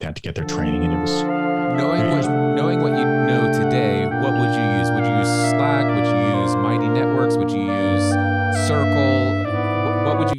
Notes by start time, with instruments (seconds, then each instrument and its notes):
0.35 bass clarinet D3, tenor saxophone F3, alto saxophone D4, soprano saxophone A4
1.30 soprano saxophone F5
1.75 soprano saxophone E5
2.23 bass clarinet C3, tenor saxophone A3, soprano saxophone F#5
2.93 soprano saxophone G5
3.63 soprano saxophone F#5
4.08 bass clarinet A#2, tenor saxophone A#3, alto saxophone D4, soprano saxophone G5
4.99 soprano saxophone F5
5.44 soprano saxophone E5
5.89 soprano saxophone D5
6.34 soprano saxophone C5
6.79 soprano saxophone A#4
7.67 bass clarinet G2, soprano saxophone D5
8.12 soprano saxophone G5
8.55 soprano saxophone E5
9.45 bass clarinet G#2, tenor saxophone B3, alto saxophone E4, soprano saxophone D5
10.15 soprano saxophone C#5